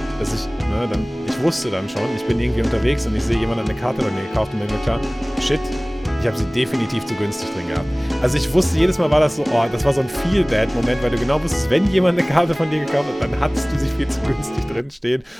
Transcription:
Already playing: sub bass E1, string section D3 F#4 C#5 G#5, tine electric piano C#4 D4 F#4 G#4, clean electric guitar E4
0.10 ride
0.27 snare, ride
0.58 sub bass C#2, string section C#3 B3 E4, tine electric piano B3 E4 G#4, kick, ride
0.63 clean electric guitar G#4
0.94 kick, ride
1.28 clean electric guitar E4, snare, ride
1.47 ride
1.62 ride
1.95 string section A3, tine electric piano C#4 E4 A4, ride
1.99 clean electric guitar A4
2.30 sub bass B1, kick, ride
2.64 clean electric guitar E4, snare, ride
2.83 kick
2.98 ride
3.18 snare
3.31 sub bass F#1, string section E3 A3 F#4 G#5, tine electric piano A3 E4 F#4, clean electric guitar G#4, kick, ride
3.66 kick, ride
4.01 clean electric guitar A4, snare, ride
4.35 kick, ride
4.68 sub bass E1, string section D3 C#5, tine electric piano C#4 D4 F#4 G#4, clean electric guitar F#4, ride
4.87 kick
5.03 snare, ride
5.21 snare
5.37 sub bass E1, clean electric guitar F#4, snare, ride
5.56 ride
5.72 snare, ride
6.03 sub bass C#2, string section C#3 E3 B3 E4, tine electric piano B3 E4, kick, ride
6.07 clean electric guitar E4, tine electric piano G#4
6.40 kick, ride
6.74 clean electric guitar G#4, snare, ride
6.92 ride
7.08 clean electric guitar A4, ride
7.40 string section C#3 A3 E4, tine electric piano C#4 E4 A4, ride
7.75 sub bass B1, kick, ride
8.10 clean electric guitar B4, snare, ride
8.29 kick
8.43 sub bass F#1, ride
8.63 sub bass E2, snare
8.76 sub bass F#1, string section E3 A3 F#4 G#5, tine electric piano A3 E4 A4, kick, ride
8.80 clean electric guitar A4
9.12 kick, ride
9.46 clean electric guitar F#4, snare, ride
9.80 clean electric guitar F#4, kick, ride
10.13 sub bass E1, string section D3 F#4 C#5, tine electric piano C#4 D4 F#4 G#4, ride
10.17 clean electric guitar E4
10.32 kick
10.48 snare, ride
10.68 snare
10.83 sub bass E1, clean electric guitar C#5, snare, ride
11.02 ride
11.17 snare, ride
11.50 sub bass C#2, string section C#3 B3 E4, tine electric piano B3 E4 G#4, clean electric guitar B4, kick, ride
11.85 kick, ride
12.19 clean electric guitar G#4, snare, ride
12.38 ride
12.53 clean electric guitar G#4, ride
12.85 string section A3, tine electric piano C#4 E4 A4, ride
12.90 clean electric guitar F#4
13.22 sub bass B1, kick, ride
13.57 clean electric guitar E4, snare, ride
13.75 kick
13.91 ride
14.09 snare
14.22 sub bass F#1, string section E3 F#4 G#5, tine electric piano A3 E4 F#4, kick, ride
14.26 clean electric guitar G#4
14.58 kick, ride

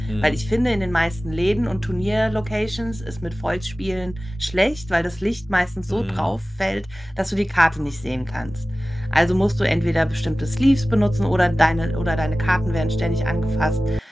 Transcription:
Already playing: synth drone A1 A2
6.02 synth drone A1 A2, ambient pad A3
6.52 ambient pad A4
6.75 ambient pad C5
7.60 ambient pad E4

